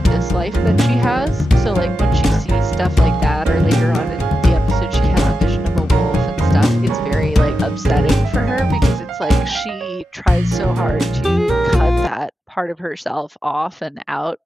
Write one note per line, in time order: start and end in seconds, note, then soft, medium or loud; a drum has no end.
0.03 0.17 A#1 loud
0.03 0.39 D#3 medium
0.03 0.39 G#3 medium
0.03 0.39 C#4 medium
0.03 0.40 F4 medium
0.03 0.75 A#5 medium
0.03 kick loud
0.03 ride medium
0.03 muted conga medium
0.03 low conga soft
0.08 0.76 A#4 medium
0.08 0.76 C#5 medium
0.08 0.76 F5 medium
0.30 0.41 A#1 medium
0.30 ride medium
0.30 high conga medium
0.30 low conga soft
0.43 muted upright bass stroke soft
0.53 0.80 F2 loud
0.53 0.88 D#3 medium
0.53 0.88 G#3 medium
0.53 0.88 C#4 medium
0.53 0.89 F4 medium
0.53 ride medium
0.67 high conga medium
0.67 low conga medium
0.78 1.02 A#2 loud
0.78 1.25 G#4 medium
0.78 1.25 C#5 medium
0.78 1.25 F5 medium
0.78 1.24 G#5 loud
0.78 snare loud
0.78 ride medium
0.78 muted conga medium
1.02 1.37 D#3 medium
1.02 1.37 G#3 medium
1.02 1.37 C#4 medium
1.02 1.37 F4 medium
1.02 ride medium
1.02 high conga medium
1.15 muted upright bass stroke soft
1.15 low conga soft
1.27 1.38 G#1 medium
1.27 ride medium
1.39 muted upright bass stroke soft
1.39 high conga medium
1.39 low conga medium
1.51 1.62 A#1 loud
1.51 1.86 D#3 medium
1.51 1.86 G#3 medium
1.51 1.86 C#4 medium
1.51 1.75 F4 medium
1.51 1.76 G4 medium
1.51 1.76 G5 medium
1.51 kick loud
1.51 ride medium
1.51 muted conga medium
1.51 low conga soft
1.63 1.86 G#1 medium
1.75 2.00 F4 medium
1.75 2.00 C5 medium
1.75 2.00 C#5 medium
1.75 2.00 F5 medium
1.75 ride medium
1.75 high conga medium
1.75 low conga soft
1.99 2.23 A#1 medium
1.99 2.34 D#3 medium
1.99 2.34 G#3 medium
1.99 2.35 C#4 medium
1.99 2.34 G#4 medium
1.99 2.47 C#5 medium
1.99 2.47 F5 medium
1.99 2.46 G#5 medium
1.99 ride medium
2.12 high conga medium
2.12 low conga medium
2.24 2.36 G#1 loud
2.24 snare loud
2.24 ride medium
2.24 muted conga loud
2.48 2.60 G#1 loud
2.48 2.83 D#3 medium
2.48 2.83 G#3 medium
2.48 2.83 C#4 medium
2.48 2.83 F4 medium
2.48 2.96 A#4 medium
2.48 2.96 C#5 medium
2.48 2.96 F5 medium
2.48 2.96 A#5 medium
2.48 ride medium
2.61 low conga soft
2.72 2.84 F2 medium
2.72 ride medium
2.84 muted upright bass stroke soft
2.84 high conga medium
2.84 low conga medium
2.96 3.09 A#1 loud
2.96 3.31 D#3 medium
2.96 3.32 G#3 medium
2.96 3.32 C#4 medium
2.96 3.33 G#4 medium
2.96 kick loud
2.96 ride medium
2.96 muted conga loud
3.01 3.23 C#5 medium
3.01 3.24 F5 medium
3.01 3.23 G#5 medium
3.22 3.33 A#1 medium
3.22 ride medium
3.22 high conga medium
3.22 low conga soft
3.35 muted upright bass stroke soft
3.45 3.70 F2 loud
3.45 3.80 D#3 loud
3.45 3.80 G#3 medium
3.45 3.80 C#4 medium
3.45 3.80 F4 loud
3.45 ride medium
3.60 high conga medium
3.60 low conga medium
3.70 3.93 A#2 loud
3.70 3.96 G4 medium
3.70 3.96 G5 loud
3.70 snare loud
3.70 ride medium
3.70 muted conga loud
3.84 low conga soft
3.95 4.29 D#3 medium
3.95 4.29 G#3 medium
3.95 4.30 C#4 medium
3.95 4.30 F4 medium
3.95 4.21 C5 medium
3.95 4.20 C#5 medium
3.95 4.19 F5 medium
3.95 ride medium
3.95 high conga medium
4.07 muted upright bass stroke soft
4.07 low conga soft
4.19 4.30 G#1 medium
4.19 4.42 G#4 medium
4.19 4.66 C#5 medium
4.19 4.66 F5 medium
4.19 4.66 G#5 medium
4.19 ride medium
4.31 muted upright bass stroke soft
4.31 high conga medium
4.31 low conga medium
4.42 4.55 A#1 loud
4.42 4.77 D#3 medium
4.42 4.78 G#3 medium
4.42 4.78 C#4 medium
4.42 4.78 G#4 medium
4.42 kick loud
4.42 ride medium
4.42 muted conga medium
4.42 low conga soft
4.56 4.78 G#1 medium
4.68 5.16 A#4 medium
4.68 5.16 C#5 medium
4.68 5.15 F5 medium
4.68 5.15 A#5 loud
4.68 ride medium
4.68 high conga medium
4.68 low conga soft
4.93 5.15 A#1 medium
4.93 5.27 D#3 medium
4.93 5.27 G#3 medium
4.93 5.28 C#4 medium
4.93 5.18 G#4 medium
4.93 ride medium
5.04 high conga medium
5.04 low conga medium
5.16 5.28 G#1 loud
5.16 5.42 G#4 medium
5.16 5.42 C#5 medium
5.16 5.42 F5 medium
5.16 5.41 G#5 medium
5.16 snare loud
5.16 ride medium
5.16 muted conga loud
5.41 5.53 G#1 medium
5.41 5.76 D#3 medium
5.41 5.76 G#3 medium
5.41 5.76 C#4 medium
5.41 5.76 F4 medium
5.41 ride medium
5.41 high conga loud
5.53 low conga soft
5.66 5.77 F2 medium
5.66 ride medium
5.78 muted upright bass stroke soft
5.78 high conga medium
5.78 low conga medium
5.90 6.01 A#1 loud
5.90 6.24 D#3 medium
5.90 6.24 G#3 medium
5.90 6.24 C#4 medium
5.90 6.25 F4 medium
5.90 6.15 A#4 medium
5.90 6.14 C#5 medium
5.90 6.14 F5 medium
5.90 6.15 A#5 loud
5.90 kick loud
5.90 ride medium
5.90 muted conga medium
5.90 low conga soft
6.14 6.26 A#1 medium
6.14 6.39 G#4 medium
6.14 6.39 C#5 medium
6.14 6.39 F5 medium
6.14 6.38 G#5 medium
6.14 ride medium
6.14 high conga loud
6.14 low conga soft
6.27 muted upright bass stroke soft
6.38 6.62 F2 loud
6.38 6.72 D#3 medium
6.38 6.73 G#3 medium
6.38 6.73 C#4 medium
6.38 6.73 D#4 medium
6.38 6.86 C5 medium
6.38 6.85 F5 medium
6.38 6.85 G#5 medium
6.38 6.85 C6 medium
6.38 ride medium
6.50 high conga medium
6.50 low conga medium
6.62 6.85 A#2 loud
6.62 snare loud
6.62 ride medium
6.62 muted conga loud
6.87 7.22 D#3 medium
6.87 7.23 G3 medium
6.87 7.22 G#3 medium
6.87 7.22 C#4 medium
6.87 7.34 C#5 medium
6.87 7.34 G#5 medium
6.87 7.34 A#5 medium
6.87 7.34 C#6 medium
6.87 ride medium
6.87 high conga loud
6.99 muted upright bass stroke soft
6.99 low conga soft
7.12 7.23 G#1 medium
7.12 ride medium
7.23 muted upright bass stroke soft
7.23 high conga medium
7.23 low conga medium
7.36 7.48 A#1 loud
7.36 7.71 D#3 medium
7.36 7.71 G#3 medium
7.36 7.71 C#4 medium
7.36 7.71 D#4 medium
7.36 7.53 D#5 medium
7.36 7.53 D#6 loud
7.36 kick loud
7.36 ride medium
7.36 muted conga medium
7.36 low conga soft
7.48 7.71 G#1 medium
7.59 ride medium
7.59 high conga loud
7.59 low conga soft
7.85 8.07 A#1 loud
7.85 8.19 D#3 loud
7.85 8.19 G#3 medium
7.85 8.20 C#4 medium
7.85 8.19 G#4 loud
7.85 ride medium
7.97 high conga medium
7.97 low conga medium
8.09 8.20 G#1 loud
8.09 8.21 G5 loud
8.09 snare loud
8.09 ride medium
8.09 muted conga loud
8.25 8.35 E5 medium
8.33 8.44 G#1 medium
8.33 8.67 D#3 medium
8.33 8.68 G#3 medium
8.33 8.68 C#4 medium
8.33 8.68 D#4 medium
8.33 8.46 F5 medium
8.33 ride medium
8.33 high conga medium
8.48 8.58 G#5 medium
8.58 8.69 F2 medium
8.58 8.70 G5 medium
8.58 ride medium
8.70 8.83 A#5 loud
8.70 muted upright bass stroke soft
8.70 high conga medium
8.70 low conga medium
8.82 8.91 A#1 loud
8.82 8.90 G#3 loud
8.82 8.90 A#3 loud
8.82 8.90 C#4 loud
8.82 8.96 G#5 medium
8.82 kick medium
8.82 snare medium
8.82 muted conga loud
8.98 9.08 C5 medium
9.09 9.19 F5 medium
9.22 9.32 G#5 loud
9.29 9.40 A#1 medium
9.29 9.38 G#3 loud
9.29 9.38 A#3 medium
9.29 9.38 C#4 loud
9.29 kick loud
9.29 snare loud
9.29 muted conga loud
9.33 9.40 G5 medium
9.41 9.48 G#5 loud
9.50 9.56 G5 medium
9.55 9.67 F5 loud
9.69 9.80 D#5 medium
9.81 9.95 C#5 medium
10.28 10.50 A#1 loud
10.28 kick loud
10.28 crash medium
10.51 10.69 D#3 medium
10.51 10.69 G#3 medium
10.51 10.69 C#4 medium
10.51 10.69 F4 medium
10.51 closed hi-hat medium
10.63 10.86 A#2 medium
10.76 11.27 D#3 medium
10.76 11.28 G#3 medium
10.76 11.28 C#4 medium
10.76 11.28 F4 medium
10.76 closed hi-hat medium
10.88 11.24 A#1 medium
11.00 snare medium
11.00 closed hi-hat medium
11.24 11.36 F2 medium
11.24 11.40 G4 medium
11.24 closed hi-hat medium
11.38 11.51 G#4 medium
11.48 11.60 A#1 medium
11.48 11.83 D#3 medium
11.48 11.83 G#3 medium
11.48 11.84 C#4 medium
11.48 11.84 G4 medium
11.48 11.77 A#4 medium
11.48 closed hi-hat medium
11.72 11.95 A#1 loud
11.72 12.07 F4 medium
11.72 kick loud
11.72 closed hi-hat medium
11.96 12.07 D#3 medium
11.96 12.07 G#3 medium
11.96 12.07 C#4 medium
11.96 12.07 F4 medium
11.96 closed hi-hat medium